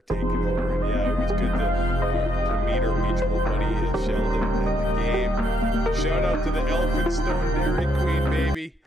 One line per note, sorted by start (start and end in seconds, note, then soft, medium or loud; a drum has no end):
0.10 3.92 F1 medium
0.10 3.90 C3 medium
0.10 3.91 F3 medium
0.10 3.90 F3 medium
0.10 3.90 G#3 medium
0.10 3.91 C4 medium
0.10 3.91 D#4 medium
0.10 5.82 D#4 medium
0.10 3.90 F4 medium
0.10 0.17 G#4 medium
0.10 3.91 G#4 medium
0.10 0.84 C5 loud
0.10 8.55 G5 medium
0.22 0.29 C4 medium
0.34 0.41 C4 medium
0.58 0.65 C4 medium
0.58 clap loud
0.70 0.77 C4 medium
0.82 1.56 D#5 loud
0.94 1.01 C4 medium
1.06 1.13 C4 medium
1.18 1.25 C4 medium
1.30 1.37 G#4 medium
1.42 1.49 C4 medium
1.54 1.61 C4 medium
1.54 2.01 F5 loud
1.54 clap loud
1.78 1.85 C4 medium
1.90 1.97 C4 medium
2.02 2.09 C5 medium
2.02 2.75 D#5 loud
2.14 2.21 F4 medium
2.26 2.33 F4 medium
2.50 2.57 F4 medium
2.50 clap loud
2.62 2.69 F4 medium
2.74 3.47 C5 loud
2.86 2.93 F4 medium
2.98 3.05 F4 medium
3.10 3.17 F4 medium
3.22 3.29 C5 medium
3.34 3.41 F4 medium
3.46 3.53 F4 medium
3.46 3.93 A#4 loud
3.46 clap loud
3.58 clap soft
3.70 3.77 F4 medium
3.82 3.89 F4 medium
3.94 7.76 D#1 medium
3.94 8.55 C#3 medium
3.94 7.74 G3 medium
3.94 7.75 G3 medium
3.94 7.74 A#3 medium
3.94 7.75 C#4 medium
3.94 7.75 D#4 medium
3.94 7.74 G4 medium
3.94 4.01 G4 medium
3.94 7.75 A#4 medium
3.94 4.62 C5 loud
4.06 4.13 A#3 medium
4.18 4.25 A#3 medium
4.42 4.49 A#3 medium
4.42 clap loud
4.54 4.61 A#3 medium
4.66 5.40 D#5 loud
4.78 4.85 A#3 medium
4.90 4.97 A#3 medium
5.02 5.09 A#3 medium
5.14 5.21 G4 medium
5.26 5.33 A#3 medium
5.38 5.45 A#3 medium
5.38 5.86 F5 loud
5.38 clap loud
5.62 5.69 A#3 medium
5.74 5.81 A#3 medium
5.86 8.55 F4 medium
5.86 5.93 A#4 loud
5.86 6.59 D#5 loud
5.98 6.05 D#4 medium
6.10 6.17 D#4 medium
6.34 6.41 D#4 medium
6.34 clap loud
6.46 6.53 D#4 medium
6.58 7.29 C5 loud
6.70 6.77 D#4 medium
6.82 6.89 D#4 medium
6.94 7.01 D#4 medium
7.06 7.13 F4 medium
7.18 7.25 D#4 medium
7.30 7.37 D#4 medium
7.30 7.75 A#4 medium
7.30 clap loud
7.42 clap soft
7.54 7.61 D#4 medium
7.66 7.73 D#4 medium
7.78 8.55 C#2 medium
7.78 8.55 C#3 medium
7.78 8.55 F3 medium
7.78 8.55 G#3 medium
7.78 8.55 C#4 medium
7.78 8.55 F4 medium
7.78 7.85 G#4 medium
7.78 8.55 G#4 medium
7.78 8.51 C5 loud
7.78 8.55 C5 medium
7.90 7.97 C#4 medium
8.02 8.09 C#4 medium
8.26 8.33 C#4 medium
8.26 clap loud
8.38 8.45 C#4 medium
8.50 8.55 D#5 loud